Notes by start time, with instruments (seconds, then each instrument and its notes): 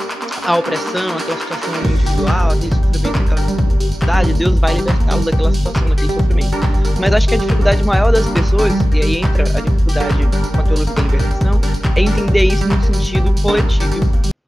Already playing: synth drone G2, riser
0.00 clap, closed hi-hat, tambourine
0.11 clap, closed hi-hat, tambourine
0.22 synth arpeggio sound A#3, clap, closed hi-hat, tambourine
0.32 clap, open hi-hat, tambourine
0.44 synth arpeggio sound A#3, clap, closed hi-hat, tambourine
0.54 clap, closed hi-hat, tambourine
0.65 synth stab G3 D4 A#4, synth arpeggio sound A#3, clap, closed hi-hat, tambourine
0.76 synth stab G3 D4 A#4, clap, open hi-hat, tambourine
0.87 synth arpeggio sound A#3, clap, closed hi-hat, tambourine
0.98 clap, closed hi-hat, tambourine
1.09 synth arpeggio sound A#3, clap, closed hi-hat, tambourine
1.19 synth stab G3 D4 A#4, clap, open hi-hat, tambourine
1.31 synth arpeggio sound A#3, clap, closed hi-hat, tambourine
1.41 clap, closed hi-hat, tambourine
1.52 synth arpeggio sound A#3, clap, closed hi-hat, tambourine
1.63 synth stab G3 D4 A#4, clap, open hi-hat, tambourine
1.74 synth arpeggio sound A#3, clap, closed hi-hat, tambourine
1.85 synth arpeggio sound G3, kick, closed hi-hat, crash, tambourine, impact
1.96 sub bass G1, closed hi-hat
2.06 sub bass G1, synth arpeggio sound G4, open hi-hat, tambourine
2.18 synth arpeggio sound G3, closed hi-hat, tambourine
2.28 kick, clap, closed hi-hat, tambourine
2.39 sub bass G1, synth arpeggio sound A#3, closed hi-hat
2.50 sub bass G1, synth arpeggio sound G3, open hi-hat, tambourine
2.61 closed hi-hat, tambourine
2.72 synth arpeggio sound G4, kick, closed hi-hat
2.83 sub bass G1, synth arpeggio sound G3, closed hi-hat
2.93 sub bass G1, open hi-hat, tambourine
3.05 synth stab G3 D4 A#4, synth arpeggio sound A#3, closed hi-hat, tambourine
3.15 synth arpeggio sound G3, kick, clap, closed hi-hat, tambourine
3.26 sub bass G1, closed hi-hat
3.37 sub bass G1, synth stab G3 D4 A#4, synth arpeggio sound G4, open hi-hat, tambourine
3.48 synth arpeggio sound G3, closed hi-hat, tambourine
3.59 kick, closed hi-hat
3.70 sub bass G1, synth arpeggio sound A#3, closed hi-hat
3.80 sub bass G1, synth arpeggio sound G3, open hi-hat, tambourine
3.92 closed hi-hat, tambourine
4.02 synth arpeggio sound G4, kick, clap, closed hi-hat, tambourine
4.13 sub bass G1, synth arpeggio sound G3, synth stab G3 D4 A#4, closed hi-hat
4.24 sub bass G1, synth stab G3 D4 A#4, kick, open hi-hat, tambourine
4.35 synth arpeggio sound A#3, closed hi-hat, tambourine
4.45 synth arpeggio sound G3, kick, closed hi-hat, tambourine
4.57 sub bass G1, closed hi-hat
4.67 sub bass G1, synth stab G3 D4 A#4, synth arpeggio sound G4, open hi-hat, tambourine
4.79 synth arpeggio sound G3, closed hi-hat, tambourine
4.89 kick, clap, closed hi-hat, tambourine
5.00 sub bass G1, synth arpeggio sound A#3, closed hi-hat
5.11 sub bass G1, synth arpeggio sound G3, synth stab G3 D4 A#4, open hi-hat, tambourine
5.22 closed hi-hat, tambourine
5.32 synth arpeggio sound G4, kick, closed hi-hat, tambourine
5.44 sub bass G1, synth arpeggio sound G3, closed hi-hat
5.54 sub bass G1, open hi-hat, tambourine
5.65 synth arpeggio sound A#3, closed hi-hat, tambourine
5.76 synth arpeggio sound G3, kick, clap, closed hi-hat, tambourine
5.87 sub bass G1, closed hi-hat
5.98 sub bass G1, synth arpeggio sound G4, open hi-hat, tambourine
6.09 synth arpeggio sound G3, closed hi-hat, tambourine
6.19 kick, closed hi-hat
6.31 sub bass G1, synth arpeggio sound A#3, closed hi-hat
6.41 sub bass G1, synth arpeggio sound G3, open hi-hat, tambourine
6.52 synth stab G3 D4 A#4, closed hi-hat, tambourine
6.63 synth arpeggio sound G4, kick, clap, closed hi-hat, tambourine
6.74 sub bass G1, synth arpeggio sound G3, closed hi-hat
6.84 sub bass G1, synth stab G3 D4 A#4, open hi-hat, tambourine
6.96 synth arpeggio sound A#3, closed hi-hat, tambourine
7.06 synth arpeggio sound G3, kick, closed hi-hat, tambourine
7.18 sub bass G1, closed hi-hat
7.28 sub bass G1, synth arpeggio sound G4, open hi-hat, tambourine
7.39 synth arpeggio sound G3, closed hi-hat, tambourine
7.50 kick, clap, closed hi-hat, tambourine
7.61 sub bass G1, synth stab G3 D4 A#4, synth arpeggio sound A#3, closed hi-hat
7.71 sub bass G1, synth arpeggio sound G3, synth stab G3 D4 A#4, kick, open hi-hat, tambourine
7.83 closed hi-hat, tambourine
7.93 synth arpeggio sound G4, kick, closed hi-hat, tambourine
8.05 sub bass G1, synth arpeggio sound G3, closed hi-hat
8.15 sub bass G1, synth stab G3 D4 A#4, open hi-hat, tambourine
8.26 synth arpeggio sound A#3, closed hi-hat, tambourine
8.37 synth arpeggio sound G3, kick, clap, closed hi-hat, tambourine
8.48 sub bass G1, closed hi-hat
8.58 sub bass G1, synth stab G3 D4 A#4, synth arpeggio sound G4, open hi-hat, tambourine
8.70 synth arpeggio sound G3, closed hi-hat, tambourine
8.80 kick, closed hi-hat, tambourine
8.92 sub bass G1, synth arpeggio sound A#3, closed hi-hat
9.02 sub bass G1, synth arpeggio sound G3, open hi-hat, tambourine
9.13 closed hi-hat, tambourine
9.24 synth arpeggio sound G4, kick, clap, closed hi-hat, tambourine
9.35 sub bass G1, synth arpeggio sound G3, closed hi-hat
9.45 sub bass G1, open hi-hat, tambourine
9.57 synth arpeggio sound A#3, closed hi-hat, tambourine
9.67 synth arpeggio sound G3, kick, closed hi-hat, tambourine
9.79 sub bass G1, closed hi-hat
9.89 sub bass G1, synth arpeggio sound G4, open hi-hat, tambourine
10.00 synth arpeggio sound G3, synth stab G3 D4 A#4, closed hi-hat, tambourine
10.11 kick, clap, closed hi-hat, tambourine
10.22 sub bass G1, synth arpeggio sound A#3, closed hi-hat
10.32 sub bass G1, synth arpeggio sound G3, synth stab G3 D4 A#4, open hi-hat, tambourine
10.44 closed hi-hat, tambourine
10.54 synth arpeggio sound G4, kick, closed hi-hat
10.65 sub bass G1, synth arpeggio sound G3, closed hi-hat
10.76 sub bass G1, open hi-hat, tambourine
10.87 synth arpeggio sound A#3, closed hi-hat, tambourine
10.97 synth arpeggio sound G3, kick, clap, closed hi-hat, tambourine
11.09 sub bass G1, synth stab G3 D4 A#4, closed hi-hat
11.19 sub bass G1, synth stab G3 D4 A#4, synth arpeggio sound G4, kick, open hi-hat, tambourine
11.31 synth arpeggio sound G3, closed hi-hat, tambourine
11.41 kick, closed hi-hat, tambourine
11.52 sub bass G1, synth arpeggio sound A#3, closed hi-hat
11.63 sub bass G1, synth arpeggio sound G3, synth stab G3 D4 A#4, open hi-hat, tambourine
11.74 closed hi-hat, tambourine
11.85 synth arpeggio sound G4, kick, clap, closed hi-hat, tambourine
11.96 sub bass G1, synth arpeggio sound G3, closed hi-hat
12.06 sub bass G1, synth stab G3 D4 A#4, open hi-hat, tambourine
12.18 synth arpeggio sound A#3, closed hi-hat, tambourine
12.28 synth arpeggio sound G3, kick, closed hi-hat, tambourine
12.39 sub bass G1, closed hi-hat
12.50 sub bass G1, synth arpeggio sound G4, open hi-hat, tambourine
12.61 synth arpeggio sound G3, closed hi-hat, tambourine
12.71 kick, clap, closed hi-hat, tambourine
12.83 sub bass G1, synth arpeggio sound A#3, closed hi-hat
12.93 sub bass G1, synth arpeggio sound G3, open hi-hat, tambourine
13.05 closed hi-hat, tambourine
13.15 synth arpeggio sound G4, kick, closed hi-hat, tambourine
13.26 sub bass G1, synth arpeggio sound G3, closed hi-hat
13.37 sub bass G1, open hi-hat, tambourine
13.48 synth stab G3 D4 A#4, synth arpeggio sound A#3, closed hi-hat, tambourine
13.58 synth arpeggio sound G3, kick, clap, closed hi-hat, tambourine
13.70 sub bass G1, closed hi-hat
13.80 sub bass G1, synth stab G3 D4 A#4, synth arpeggio sound G4, open hi-hat, tambourine
13.92 synth arpeggio sound G3, closed hi-hat, tambourine
14.02 kick, closed hi-hat, tambourine
14.13 sub bass G1, synth arpeggio sound A#3, closed hi-hat
14.24 sub bass G1, synth arpeggio sound G3, open hi-hat, tambourine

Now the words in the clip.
a opressão, aquela situação individual, aquele sofrimento, aquela dificuldade, Deus vai libertá-lo daquela situação, daquele sofrimento. Mas acho que a dificuldade maior das pessoas, e aí entra a dificuldade com a teologia da libertação, é entender isso num sentido coletivo.